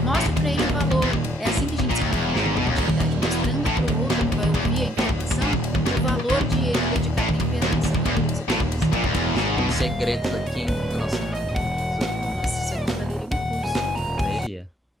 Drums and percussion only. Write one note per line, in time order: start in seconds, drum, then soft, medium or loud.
0.14 kick loud
0.14 ride loud
0.26 kick medium
0.37 kick medium
0.37 ride medium
0.59 snare loud
0.59 ride loud
0.70 kick medium
0.81 kick medium
0.81 ride medium
0.92 kick medium
1.02 kick medium
1.02 ride loud
1.13 kick medium
1.24 ride medium
1.46 snare loud
1.46 ride loud
1.57 kick loud
1.68 ride medium
1.80 kick medium
1.91 kick medium
1.91 ride medium
2.02 kick medium
2.13 kick medium
2.13 ride medium
2.36 snare medium
2.46 high tom medium
2.57 mid tom medium
2.67 floor tom medium
2.78 kick loud
2.78 crash loud
2.90 kick medium
3.00 kick medium
3.00 ride medium
3.23 snare loud
3.23 ride loud
3.44 kick medium
3.44 ride medium
3.66 kick loud
3.66 ride loud
3.77 kick medium
3.88 kick medium
3.88 ride medium
4.10 snare loud
4.10 ride loud
4.21 kick medium
4.32 kick medium
4.32 ride medium
4.43 kick medium
4.54 kick medium
4.54 ride loud
4.65 kick medium
4.76 ride medium
4.98 snare loud
4.98 ride loud
5.09 kick medium
5.20 ride medium
5.31 kick medium
5.42 kick medium
5.42 ride loud
5.53 kick medium
5.64 ride medium
5.75 kick medium
5.86 snare loud
5.86 ride loud
5.97 kick loud
6.08 kick medium
6.08 ride medium
6.30 kick loud
6.30 ride medium
6.41 kick medium
6.52 kick medium
6.52 ride medium
6.74 snare loud
6.74 ride loud
6.96 kick loud
6.96 ride medium
7.18 kick loud
7.18 ride loud
7.29 kick medium
7.40 kick medium
7.40 ride medium
7.62 snare loud
7.62 ride loud
7.73 kick loud
7.84 kick medium
7.84 ride medium
7.95 kick medium
8.06 kick medium
8.06 ride loud
8.17 kick medium
8.29 ride medium
8.50 snare loud
8.50 ride loud
8.60 kick medium
8.72 ride medium
8.82 kick medium
8.93 kick medium
8.93 ride loud
9.04 kick medium
9.14 kick medium
9.14 ride medium
9.37 snare medium
9.58 mid tom medium
9.69 floor tom medium
9.80 kick loud
9.80 open hi-hat medium
10.02 open hi-hat medium
10.24 snare loud
10.24 open hi-hat medium
10.46 open hi-hat medium
10.68 kick loud
10.68 open hi-hat medium
10.91 open hi-hat medium
11.12 snare loud
11.12 open hi-hat medium
11.35 open hi-hat medium
11.56 kick medium
11.56 open hi-hat medium
11.78 open hi-hat medium
12.01 snare loud
12.01 open hi-hat medium
12.23 open hi-hat medium
12.44 kick loud
12.44 open hi-hat medium
12.66 open hi-hat medium
12.87 snare loud
12.87 open hi-hat medium
13.10 open hi-hat soft
13.32 kick medium
13.32 open hi-hat medium
13.53 open hi-hat medium
13.75 snare loud
13.75 open hi-hat medium
13.97 open hi-hat medium
14.19 kick loud
14.19 open hi-hat medium
14.42 open hi-hat medium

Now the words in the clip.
Mostre para ele o valor. É assim que a gente se comunica com efetividade, mostrando para o outro que vai ouvir a informação o valor de ele dedicar tempo e atenção àquilo que você tem a dizer. É isso aí. Segredos aqui de um relacionamento de 18 anos. Nossa, isso aqui valeria um curso, Rodolfo. Valeria.